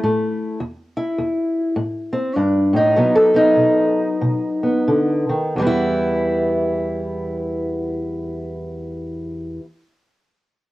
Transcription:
Already playing: E4
0.03 A2 A3
0.60 E2
0.97 E4
1.18 E2
1.76 A2
2.13 C4
2.36 G2 D4
2.73 A2 D#4
2.96 B2 F#3 B3
3.15 A4
3.34 B3 D#4
3.56 B2
4.21 B2
4.63 B3
4.87 D3
5.29 D#3
5.56 E2 E3 G3
5.62 B3
5.67 E4

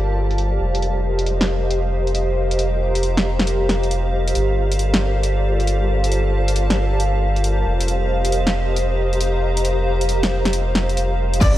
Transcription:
Already playing: G1 F4 G4 A4 A#4 C5 D5 F5 A5
0.31 closed hi-hat
0.38 closed hi-hat
0.60 F1 G4 A#4 C5 D#5
0.75 closed hi-hat
0.82 closed hi-hat
1.19 closed hi-hat
1.26 closed hi-hat
1.41 snare
1.71 closed hi-hat
1.87 A#5
2.07 closed hi-hat
2.15 closed hi-hat
2.51 closed hi-hat
2.59 closed hi-hat
2.95 closed hi-hat
3.03 closed hi-hat
3.17 snare
3.39 snare
3.47 closed hi-hat
3.69 snare
3.83 closed hi-hat
3.91 closed hi-hat
4.28 closed hi-hat
4.35 G1 F4 A4 D5, closed hi-hat
4.72 closed hi-hat
4.79 closed hi-hat
4.94 snare
5.23 closed hi-hat
5.32 A5
5.60 closed hi-hat
5.67 closed hi-hat
6.04 closed hi-hat
6.12 closed hi-hat
6.48 closed hi-hat
6.56 closed hi-hat
6.70 snare
7.00 closed hi-hat
7.36 closed hi-hat
7.44 closed hi-hat
7.66 F1 G4 C5 D#5
7.81 closed hi-hat
7.88 closed hi-hat
8.07 A#5
8.25 closed hi-hat
8.32 closed hi-hat
8.47 snare
8.76 closed hi-hat
9.13 closed hi-hat
9.21 closed hi-hat
9.57 closed hi-hat
9.65 closed hi-hat
10.01 closed hi-hat
10.09 closed hi-hat
10.23 snare
10.45 snare, closed hi-hat
10.53 closed hi-hat
10.75 snare
10.89 closed hi-hat
10.97 closed hi-hat
11.34 closed hi-hat
11.41 G1 D5, kick, closed hi-hat, crash, impact, shaker

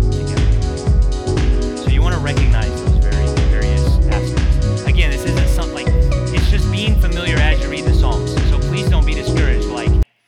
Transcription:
Already playing: G#1 B3 C#4 D#4 F#4 G#4 B4 D#5 F#5
0.02 closed hi-hat, shaker
0.12 F#1, open hi-hat
0.27 closed hi-hat, shaker
0.37 G#1, kick, snare, shaker
0.52 closed hi-hat, shaker
0.62 D#2, open hi-hat
0.77 closed hi-hat, shaker
0.87 kick, shaker
1.02 closed hi-hat, shaker
1.12 open hi-hat
1.26 F#1 B3 D#4 F#4 G#4, closed hi-hat, shaker
1.37 kick, snare, shaker
1.52 shaker
1.62 open hi-hat
1.77 closed hi-hat, shaker
1.86 G#1 B3 D#4 F#4 G#4 C#5, kick, shaker
2.02 closed hi-hat, shaker
2.12 F#1, open hi-hat
2.27 closed hi-hat, shaker
2.36 G#1, kick, snare, shaker
2.52 closed hi-hat, shaker
2.62 D#2, open hi-hat
2.77 closed hi-hat, shaker
2.87 kick, shaker
3.02 closed hi-hat, shaker
3.12 C#2, snare, open hi-hat
3.27 B3 D#4 F#4 G#4, closed hi-hat, shaker
3.36 C#4 D#4 B4, kick, snare, shaker
3.51 shaker
3.62 C#2 E3 D#5, open hi-hat
3.77 closed hi-hat, shaker
3.86 C#2 C#4 D#4 E4 B4, kick, shaker
4.02 closed hi-hat, shaker
4.12 B1 B4, open hi-hat
4.27 closed hi-hat, shaker
4.37 C#2, kick, snare, shaker
4.52 closed hi-hat, shaker
4.62 G#2, open hi-hat
4.77 closed hi-hat, shaker
4.87 kick, shaker
5.02 closed hi-hat, shaker
5.12 open hi-hat
5.26 B1 C#4 D#4 E4 B4, closed hi-hat, shaker
5.37 C#5, kick, snare, shaker
5.52 shaker
5.62 open hi-hat
5.77 closed hi-hat, shaker
5.86 C#2 C#4 D#4 E4 B4, kick, shaker
6.02 closed hi-hat, shaker
6.12 B1 C#5, open hi-hat
6.26 closed hi-hat, shaker
6.37 C#2, kick, snare, shaker
6.52 closed hi-hat, shaker
6.62 G#2, open hi-hat
6.77 closed hi-hat, shaker
6.87 kick, shaker
7.02 closed hi-hat, shaker
7.12 open hi-hat
7.26 B1 C#4 D#4 E4 B4, closed hi-hat, shaker
7.37 kick, snare, shaker
7.52 C#5, shaker
7.62 open hi-hat
7.77 closed hi-hat, shaker
7.86 E2 G#3 D#4 E4 F#4 G#4, kick, shaker
8.02 closed hi-hat, shaker
8.12 B1, open hi-hat
8.27 closed hi-hat, shaker
8.37 E2, kick, snare, shaker
8.52 closed hi-hat, shaker
8.62 C#3, open hi-hat
8.77 closed hi-hat, shaker
8.86 kick, shaker
9.02 closed hi-hat, shaker
9.12 open hi-hat
9.26 B1 D#4 E4 F#4 G#4, closed hi-hat, shaker
9.37 kick, snare, shaker
9.52 shaker
9.62 open hi-hat
9.77 closed hi-hat, shaker
9.86 E2 D#4 E4 F#4 G#4, kick, shaker

